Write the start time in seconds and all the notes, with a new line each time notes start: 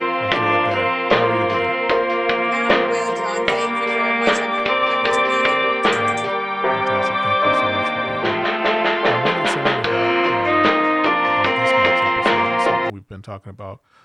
Already playing: F1 F3 A#3 C4 F4 A#4 C5 F5 C6
0.31 A#1 A#2 F3 A#3 C4 D4 F4, kick, closed hi-hat
0.70 F3 A#3 C4 F4, closed hi-hat
1.09 A#2 F3 A#3 C4 F4 A#4 C5, snare, closed hi-hat
1.49 A#1 F3 A#3 C4 F4, closed hi-hat
1.54 C4
1.69 A#3 C4 F4
1.90 A#3 F4 A#4 C5, kick, closed hi-hat
2.09 A#3 C4 F4, closed hi-hat
2.28 A1 F3 A#3 C4 F4, kick, closed hi-hat
2.48 A#3 C4 F4
2.68 G1 A#2 F3 A#3 C4 F4 A#4 C5, snare, closed hi-hat
3.08 D1 F3 A#3 C4 F4, closed hi-hat
3.12 G3
3.47 G1 G2 D3 G3 A#3 D4 G4 D5 G5 D6, kick, closed hi-hat
3.52 A#3
3.86 G3 A#3 D4 G4, closed hi-hat
4.26 G2 D3 G3 A#3 D4 G4 A#4 D5, snare, closed hi-hat
4.65 G1 G3 A#3 C4 D4 G4, kick, closed hi-hat
4.85 G3 A#3 D4 G4, closed hi-hat
5.05 C4 G4 A#4 D5, kick, closed hi-hat
5.25 G3 A#3 D4 G4, closed hi-hat
5.44 F1 G3 A#3 D4 G4, kick, closed hi-hat
5.64 G3 A#3 D4 G4
5.84 G2 D3 G3 A#3 D4 G4 A#4 D5, snare, closed hi-hat
6.23 G1 G3 A#3 D4 G4, closed hi-hat
6.62 C3 D#3 C4 D4 G4 C5 D5 D6
7.03 D#3 C4 D4 G4
7.42 C3 D#3 C4 D4 D#4 G4
7.46 A#3
7.82 D#3 C4 D4 G4
8.03 C4 D4 G4
8.22 F2 C3 F3 G3 A3 C4 F4 A4 F5 C6, snare
8.26 A3
8.43 G3 A3 C4 F4, snare
8.62 G3 A3 C4 F4, snare
8.83 G3 A3 C4 F4, snare
9.03 F2 C3 G3 A3 C4 F4 G4 A4, snare
9.25 snare
9.43 G3 A3 C4 F4, snare
9.65 snare
9.83 A#1 A#2 F3 A#3 C4 F4 C5 A#5 C6, kick, crash, shaker
10.03 shaker
10.23 F3 A#3 C4 F4, hi-hat pedal, open hi-hat
10.44 D#4, shaker
10.63 A#2 F3 A#3 C4 F4, snare, hi-hat pedal, open hi-hat, shaker
10.84 shaker
11.04 A#1 F3 A#3 C4 D4 F4, kick, hi-hat pedal, open hi-hat
11.25 open hi-hat, shaker
11.44 A#3 C4, kick, hi-hat pedal, open hi-hat, shaker
11.64 A#3 C4 F4, hi-hat pedal, open hi-hat, shaker
11.84 A1 F3 A#3 C4 F4, kick, hi-hat pedal, open hi-hat, shaker
12.04 hi-hat pedal, shaker
12.24 F3 A#3 C4 F4, snare, hi-hat pedal, open hi-hat, shaker
12.45 shaker
12.64 F1 F3 A#3 C4 F4, hi-hat pedal, open hi-hat
12.84 C4 F4, shaker